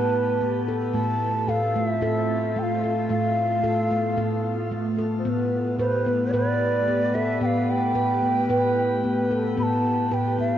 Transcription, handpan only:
Already playing: A2 B4
0.41 B3
0.68 A4
0.94 A2 A3
1.48 A2 A4
1.76 A3
2.01 A2 A4
2.56 A3
2.84 A4
3.09 A2 A3
3.64 A2 A4
3.91 A3
4.17 A2 A4
4.71 A3
4.98 A4
5.25 A2 B3
5.79 A2 B4
6.06 B3
6.33 A2 B4
6.88 B3
7.15 A4
7.41 A2 B3
7.95 A2 B4
8.23 B3
8.49 A2 B4
9.04 B3
9.31 A4
9.57 A2 B3
10.11 A2 B4
10.38 B3

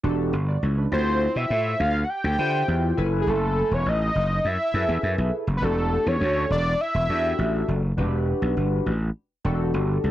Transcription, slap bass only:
0.04 E1
0.33 G1
0.63 C#2
0.92 D2
1.36 B2
1.50 A2
1.80 D2
2.24 D2
2.39 D3
2.68 E2
2.98 F#1
3.27 F#1
3.71 E1
3.86 A1
4.15 F#1
4.45 F#2
4.74 F#2
4.89 E2
5.03 F#2
5.18 B1
5.47 F#1
5.62 E1
6.06 E2
6.21 D2
6.50 E1
6.94 E1
7.09 E2
7.39 A1
7.68 F#1
7.98 E1
8.42 B1
8.57 G1
8.86 A1
9.45 E1
9.74 G1
10.04 C#2

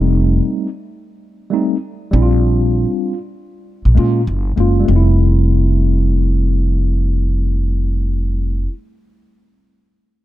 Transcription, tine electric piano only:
Already playing: G3 A3 C4 D#4
1.50 G3 A3 C4 D#4
2.11 G3 C4 D4
2.16 E4
2.22 F4
3.95 G#3 A#3 C#4 F4
4.56 G#3 A#3 C#4 F4
4.80 G3
4.85 A3
4.90 C4
4.96 E4

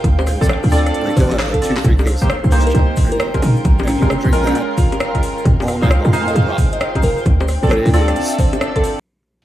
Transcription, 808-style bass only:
0.04 D2
0.41 A1
0.64 D2
1.17 A1
1.84 C2
2.22 G1
2.44 C2
2.75 C2
3.42 A#2
3.65 A#1
4.02 F1
4.24 A#1
5.45 F2
5.82 C2
6.05 F2
6.35 F2
7.03 F1
7.26 D2
7.63 A1
7.85 D2

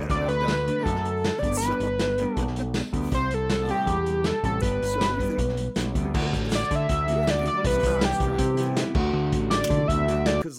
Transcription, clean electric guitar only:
0.11 D3 A3 D4
0.29 D3 A3
0.49 D3 A3
0.67 D3 A3 D4
0.86 D3 A3
1.05 D3 A3
1.24 D3 A3
1.43 G3 B3 D4
1.62 G3 B3 D4
1.81 G3
2.01 G3 B3
2.19 G3 B3 D4
2.38 G3 B3
2.57 G3 B3
2.76 G3 B3
2.93 G3 B3 D4
3.12 C3 G3 C4
3.32 C3 G3
3.51 C3 G3
3.69 C3 G3 C4
3.89 C3 G3
4.08 C3 G3
4.26 C3 G3
4.45 C3 G3 C4
4.63 G3 B3 D4
4.83 B3
5.01 G3 B3
5.20 G3 B3 D4
5.39 G3 B3
5.59 G3 B3
5.77 G3 B3
5.97 G3 B3 D4
6.14 D3 A3 D4 F#4
7.07 D3 A3 D4 F#4
7.26 D3 A3 D4 F#4
7.64 C3 E3 G3 B3 E4
8.57 C3 E3 G3 B3 E4
8.76 C3 E3 G3 B3 E4
8.95 D3 A3 D4 F#4
9.89 D3 A3 D4 F#4
10.07 D3 A3 D4 F#4

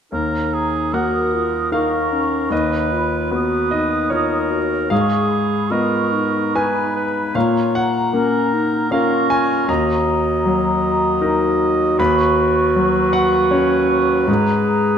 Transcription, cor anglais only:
0.12 A#4
0.53 G#4
0.93 A#4
1.72 A#4
2.51 B4
3.32 B4
4.11 A#4
4.91 G#4
5.71 A#4
6.56 B4
6.96 B4
7.36 C#5
8.15 A#4
8.92 A#4
9.69 D#5
11.99 B4

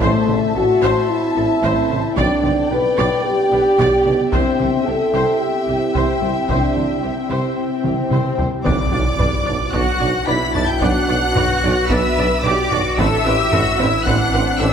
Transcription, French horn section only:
0.01 A3
0.55 F#4
1.09 E4
2.18 D4
2.71 B4
3.25 G4
4.32 C4
4.86 A4
5.40 G4
6.22 E4
6.50 D4
7.04 C4
8.65 B3 F#4
12.99 C4 E4

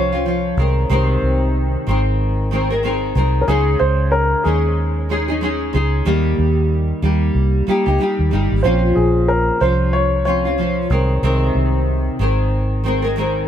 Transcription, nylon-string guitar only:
Already playing: F3 C4 C#4 F4
0.12 C4 C#4 F4
0.25 F3 C#4 F4
0.57 D#3 G#3 C4 A#4
0.89 C3 D#3 G#3 C4 A#4
1.87 D#3 G#3 C4 A#4
2.51 D#3 G#3 C4 A#4
2.70 G#3 C4 A#4
2.83 D#3 G#3 C4 A#4
3.15 D#3 G#3 C4 A#4
3.48 C#3 G#3 C#4 D#4 G#4
4.45 G#3 C#4 D#4 G#4
5.09 G#3 C#4 D#4 G#4
5.28 C#4 D#4 G#4
5.41 G#3 C#4 D#4 G#4
5.73 G#3 C#4 D#4 G#4
6.05 D#3 G3 A#3 D#4 G4
7.02 G3 A#3 D#4 G4
7.67 G3 A#3 D#4 G4
7.86 A#3 D#4 G4
7.99 G3 A#3 D#4 G4
8.31 G3 A#3 D#4 G4
8.64 A#2 F3 C4 C#4 F4
9.60 F3 C#4 F4
10.25 F3 C4 C#4 F4
10.45 C4 C#4 F4
10.58 F3 C#4 F4
10.90 D#3 G#3 C4 A#4
11.23 C3 D#3 G#3 C4 A#4
12.19 D#3 G#3 C4 A#4
12.84 D#3 G#3 C4 A#4
13.02 G#3 C4 A#4
13.16 D#3 G#3 C4 A#4

